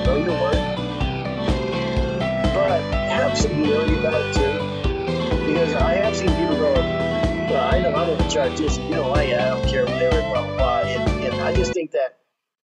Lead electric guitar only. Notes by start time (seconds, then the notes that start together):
Already playing: D5
1.25 D5
1.49 C5
1.74 C5
2.21 E5
2.45 E5
2.69 D5
2.93 E5
3.41 D5
3.65 B4
5.08 C5
5.31 B4
5.56 B4
5.81 E5
6.05 D5
6.76 E5
8.92 D5
9.15 C5
9.40 C5
9.87 E5
10.35 D5
10.59 E5
11.08 D5
11.33 C5
11.56 B4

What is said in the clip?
Know your worth, but have some humility about it too, because I have seen people go, well, "I know I'm want to charge this, and you know, I I don't care, whatever, blah blah blah," and and I just think that